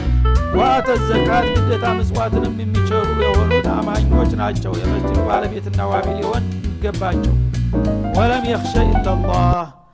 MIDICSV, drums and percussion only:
0, 0, Header, 1, 2, 480
1, 0, Start_track
1, 0, Key_signature, 1, "major"
1, 0, Tempo, 299401
1, 85, Time_signature, 4, 2, 24, 8
1, 15285, End_track
2, 0, Start_track
2, 0, Title_t, "Drums"
2, 563, Note_on_c, 9, 44, 58
2, 563, Note_on_c, 9, 51, 71
2, 723, Note_off_c, 9, 44, 0
2, 723, Note_off_c, 9, 51, 0
2, 851, Note_on_c, 9, 36, 53
2, 1011, Note_off_c, 9, 36, 0
2, 1058, Note_on_c, 9, 51, 54
2, 1218, Note_off_c, 9, 51, 0
2, 1529, Note_on_c, 9, 44, 55
2, 1529, Note_on_c, 9, 51, 66
2, 1690, Note_off_c, 9, 44, 0
2, 1690, Note_off_c, 9, 51, 0
2, 1828, Note_on_c, 9, 51, 45
2, 1988, Note_off_c, 9, 51, 0
2, 2012, Note_on_c, 9, 51, 60
2, 2173, Note_off_c, 9, 51, 0
2, 2290, Note_on_c, 9, 36, 54
2, 2450, Note_off_c, 9, 36, 0
2, 2492, Note_on_c, 9, 44, 61
2, 2492, Note_on_c, 9, 51, 67
2, 2652, Note_off_c, 9, 44, 0
2, 2652, Note_off_c, 9, 51, 0
2, 2770, Note_on_c, 9, 51, 48
2, 2931, Note_off_c, 9, 51, 0
2, 2966, Note_on_c, 9, 51, 55
2, 3126, Note_off_c, 9, 51, 0
2, 3243, Note_on_c, 9, 36, 65
2, 3403, Note_off_c, 9, 36, 0
2, 3444, Note_on_c, 9, 44, 65
2, 3444, Note_on_c, 9, 51, 74
2, 3604, Note_off_c, 9, 44, 0
2, 3604, Note_off_c, 9, 51, 0
2, 3723, Note_on_c, 9, 36, 60
2, 3884, Note_off_c, 9, 36, 0
2, 3922, Note_on_c, 9, 51, 62
2, 4082, Note_off_c, 9, 51, 0
2, 4403, Note_on_c, 9, 44, 51
2, 4403, Note_on_c, 9, 51, 69
2, 4564, Note_off_c, 9, 44, 0
2, 4564, Note_off_c, 9, 51, 0
2, 4870, Note_on_c, 9, 51, 59
2, 5030, Note_off_c, 9, 51, 0
2, 5349, Note_on_c, 9, 44, 54
2, 5349, Note_on_c, 9, 51, 70
2, 5509, Note_off_c, 9, 44, 0
2, 5509, Note_off_c, 9, 51, 0
2, 5837, Note_on_c, 9, 51, 62
2, 5997, Note_off_c, 9, 51, 0
2, 6124, Note_on_c, 9, 51, 54
2, 6285, Note_off_c, 9, 51, 0
2, 6320, Note_on_c, 9, 38, 40
2, 6324, Note_on_c, 9, 44, 64
2, 6324, Note_on_c, 9, 51, 67
2, 6481, Note_off_c, 9, 38, 0
2, 6484, Note_off_c, 9, 44, 0
2, 6484, Note_off_c, 9, 51, 0
2, 6608, Note_on_c, 9, 36, 58
2, 6768, Note_off_c, 9, 36, 0
2, 6813, Note_on_c, 9, 51, 58
2, 6974, Note_off_c, 9, 51, 0
2, 7296, Note_on_c, 9, 44, 59
2, 7456, Note_off_c, 9, 44, 0
2, 7580, Note_on_c, 9, 38, 66
2, 7740, Note_off_c, 9, 38, 0
2, 7760, Note_on_c, 9, 36, 64
2, 7762, Note_on_c, 9, 49, 67
2, 7921, Note_off_c, 9, 36, 0
2, 7923, Note_off_c, 9, 49, 0
2, 8245, Note_on_c, 9, 44, 56
2, 8245, Note_on_c, 9, 51, 62
2, 8406, Note_off_c, 9, 44, 0
2, 8406, Note_off_c, 9, 51, 0
2, 8544, Note_on_c, 9, 51, 45
2, 8704, Note_off_c, 9, 51, 0
2, 8723, Note_on_c, 9, 51, 54
2, 8883, Note_off_c, 9, 51, 0
2, 9192, Note_on_c, 9, 44, 51
2, 9192, Note_on_c, 9, 51, 65
2, 9352, Note_off_c, 9, 44, 0
2, 9352, Note_off_c, 9, 51, 0
2, 9485, Note_on_c, 9, 51, 43
2, 9646, Note_off_c, 9, 51, 0
2, 9668, Note_on_c, 9, 51, 57
2, 9829, Note_off_c, 9, 51, 0
2, 9964, Note_on_c, 9, 38, 50
2, 10125, Note_off_c, 9, 38, 0
2, 10151, Note_on_c, 9, 44, 54
2, 10151, Note_on_c, 9, 51, 70
2, 10311, Note_off_c, 9, 44, 0
2, 10311, Note_off_c, 9, 51, 0
2, 10444, Note_on_c, 9, 51, 46
2, 10605, Note_off_c, 9, 51, 0
2, 10644, Note_on_c, 9, 51, 57
2, 10805, Note_off_c, 9, 51, 0
2, 10930, Note_on_c, 9, 36, 49
2, 11090, Note_off_c, 9, 36, 0
2, 11121, Note_on_c, 9, 38, 36
2, 11124, Note_on_c, 9, 44, 55
2, 11124, Note_on_c, 9, 51, 67
2, 11281, Note_off_c, 9, 38, 0
2, 11285, Note_off_c, 9, 44, 0
2, 11285, Note_off_c, 9, 51, 0
2, 11413, Note_on_c, 9, 36, 52
2, 11415, Note_on_c, 9, 51, 46
2, 11573, Note_off_c, 9, 36, 0
2, 11575, Note_off_c, 9, 51, 0
2, 11609, Note_on_c, 9, 51, 60
2, 11769, Note_off_c, 9, 51, 0
2, 12090, Note_on_c, 9, 44, 51
2, 12090, Note_on_c, 9, 51, 69
2, 12250, Note_off_c, 9, 44, 0
2, 12250, Note_off_c, 9, 51, 0
2, 12579, Note_on_c, 9, 51, 53
2, 12740, Note_off_c, 9, 51, 0
2, 13055, Note_on_c, 9, 44, 53
2, 13055, Note_on_c, 9, 51, 68
2, 13215, Note_off_c, 9, 44, 0
2, 13215, Note_off_c, 9, 51, 0
2, 13334, Note_on_c, 9, 38, 44
2, 13494, Note_off_c, 9, 38, 0
2, 13541, Note_on_c, 9, 51, 62
2, 13691, Note_on_c, 9, 38, 29
2, 13701, Note_off_c, 9, 51, 0
2, 13852, Note_off_c, 9, 38, 0
2, 13856, Note_on_c, 9, 38, 48
2, 14016, Note_off_c, 9, 38, 0
2, 14023, Note_on_c, 9, 44, 51
2, 14023, Note_on_c, 9, 51, 71
2, 14183, Note_off_c, 9, 44, 0
2, 14183, Note_off_c, 9, 51, 0
2, 14301, Note_on_c, 9, 51, 47
2, 14462, Note_off_c, 9, 51, 0
2, 14494, Note_on_c, 9, 51, 56
2, 14654, Note_off_c, 9, 51, 0
2, 14964, Note_on_c, 9, 44, 65
2, 14964, Note_on_c, 9, 51, 69
2, 15125, Note_off_c, 9, 44, 0
2, 15125, Note_off_c, 9, 51, 0
2, 15285, End_track
0, 0, End_of_file